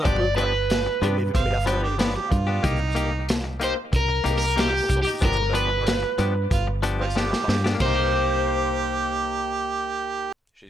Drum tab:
CC |----------------|----------------|----------------|x---------------|
HH |x-x-x-x-x-x-x-x-|x-x-x-x-x-x-x-x-|x-x-x-x-x-x-----|----------------|
SD |----o-------o---|----o-------o---|----o-------oooo|----------------|
BD |o-------o-----o-|o-------o-----o-|o-------o-------|o---------------|